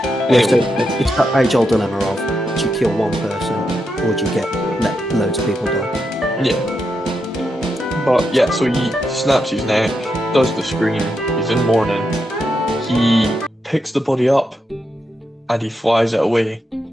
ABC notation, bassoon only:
X:1
M:4/4
L:1/8
Q:"Swing" 1/4=214
K:C
V:1 name="Bassoon" clef=bass
C,4 G,,4 | C,4 G,,4 | A,,4 E,,4 | A,,4 D,4 |
G,,4 A,,2 B,,2 | C,4 A,,2 G,,2 | F,,4 C,,4 | G,,4 D,,4 |
C,4 C,2 B,,2 | A,,4 E,,4 | E,,4 B,,4 | D,,4 A,,4 |]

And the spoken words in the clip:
yeah, so Anyway, it's that age-old dilemma of do you kill one person or do you get let loads of people die? Yeah. But yeah, so he snaps his neck, does the scream, he's in mourning. He picks the body up and he flies it away.